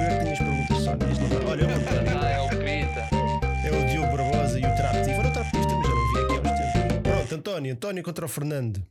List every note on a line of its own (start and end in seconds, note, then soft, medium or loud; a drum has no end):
0.00 0.28 G1 loud
0.00 0.22 F5 medium
0.10 0.31 G4 medium
0.10 0.31 A#4 medium
0.10 0.31 D5 medium
0.10 cowbell medium
0.10 high conga medium
0.10 short guiro medium
0.25 0.67 G5 loud
0.25 short guiro medium
0.40 0.64 D2 medium
0.40 cowbell medium
0.40 high conga soft
0.40 low conga medium
0.40 long guiro medium
0.70 0.94 D2 loud
0.70 0.91 G4 medium
0.70 0.91 A#4 medium
0.70 0.92 D5 medium
0.70 0.77 A#5 medium
0.70 cowbell medium
0.70 high conga medium
0.70 short guiro medium
0.85 0.92 F5 medium
0.85 short guiro medium
1.00 1.49 C2 medium
1.00 1.15 D#5 medium
1.00 cowbell loud
1.00 high conga medium
1.00 high timbale medium
1.00 long guiro medium
1.11 high timbale medium
1.16 1.30 D#5 medium
1.16 high conga medium
1.21 high timbale medium
1.30 1.51 G4 medium
1.30 1.52 C5 medium
1.30 1.45 D#5 medium
1.30 1.52 D#5 medium
1.30 cowbell medium
1.30 low conga medium
1.30 high timbale medium
1.30 short guiro medium
1.41 low timbale medium
1.46 1.52 D#5 medium
1.46 high conga medium
1.46 short guiro medium
1.51 low timbale medium
1.61 1.85 D2 medium
1.61 1.89 D5 medium
1.61 cowbell medium
1.61 low conga loud
1.61 low timbale medium
1.61 long guiro medium
1.76 low conga medium
1.81 low timbale medium
1.91 2.15 A1 medium
1.91 2.12 F4 medium
1.91 2.12 A4 medium
1.91 2.12 D5 medium
1.91 cowbell medium
1.91 low conga medium
1.91 low timbale medium
1.91 short guiro medium
2.01 low timbale medium
2.06 low conga medium
2.06 short guiro medium
2.11 low timbale medium
2.21 2.82 G1 medium
2.21 2.49 F5 medium
2.21 cowbell loud
2.21 high conga soft
2.21 long guiro medium
2.51 2.73 G4 medium
2.51 2.73 A#4 medium
2.51 2.73 D5 medium
2.51 cowbell medium
2.51 high conga medium
2.51 short guiro medium
2.67 3.09 G5 medium
2.67 short guiro medium
2.82 3.06 D2 medium
2.82 cowbell medium
2.82 high conga soft
2.82 low conga medium
2.82 long guiro medium
3.11 3.36 D2 medium
3.11 3.33 G4 medium
3.11 3.33 A#4 medium
3.11 3.33 D5 medium
3.11 3.40 A#5 medium
3.11 cowbell medium
3.11 high conga medium
3.11 short guiro medium
3.27 short guiro medium
3.41 4.03 C2 loud
3.41 3.70 G5 medium
3.41 cowbell loud
3.41 high conga soft
3.41 long guiro medium
3.71 3.93 G4 medium
3.71 3.93 C5 medium
3.71 3.94 D#5 medium
3.71 4.04 G5 loud
3.71 cowbell medium
3.71 high conga medium
3.71 short guiro medium
3.87 short guiro medium
4.02 4.27 D2 medium
4.02 4.16 F5 medium
4.02 cowbell medium
4.02 high conga soft
4.02 low conga medium
4.02 long guiro medium
4.17 4.45 F5 medium
4.32 4.57 A1 medium
4.32 4.54 F4 medium
4.32 4.54 A4 medium
4.32 4.54 D5 medium
4.32 cowbell medium
4.32 high conga medium
4.32 short guiro medium
4.48 short guiro medium
4.62 5.23 G1 loud
4.62 5.05 F5 medium
4.62 cowbell loud
4.62 high conga soft
4.62 low conga medium
4.62 long guiro medium
4.93 5.14 G4 medium
4.93 5.15 A#4 medium
4.93 5.15 D5 medium
4.93 cowbell medium
4.93 high conga medium
4.93 short guiro medium
5.08 5.50 G5 medium
5.08 short guiro medium
5.23 5.48 D2 medium
5.23 cowbell medium
5.23 high conga soft
5.23 low conga medium
5.23 long guiro medium
5.53 5.78 D2 loud
5.53 5.75 G4 medium
5.53 5.75 A#4 medium
5.53 5.75 D5 medium
5.53 5.85 A#5 medium
5.53 cowbell medium
5.53 high conga medium
5.53 low conga medium
5.53 short guiro medium
5.69 short guiro medium
5.83 6.44 C2 loud
5.83 6.15 C6 loud
5.83 cowbell loud
5.83 high conga soft
5.83 low conga medium
5.83 long guiro medium
6.14 6.35 G4 medium
6.14 6.36 C5 medium
6.14 6.36 D#5 medium
6.14 6.28 D#6 loud
6.14 cowbell medium
6.14 high conga medium
6.14 short guiro medium
6.29 6.35 C6 loud
6.29 high timbale loud
6.29 short guiro medium
6.44 6.69 D2 loud
6.44 6.87 F5 medium
6.44 cowbell medium
6.44 high conga medium
6.44 high timbale loud
6.44 long guiro medium
6.74 6.99 A1 loud
6.74 6.96 F4 medium
6.74 6.96 A4 medium
6.74 6.96 D5 medium
6.74 cowbell medium
6.74 low conga medium
6.74 low timbale medium
6.74 short guiro medium
6.90 low conga medium
6.90 low timbale medium
6.90 short guiro medium
7.05 7.19 G1 medium
7.05 7.19 G4 medium
7.05 7.19 A#4 medium
7.05 7.19 D5 medium
7.05 7.19 G5 medium
7.05 low conga loud
7.05 low timbale loud
7.05 long guiro medium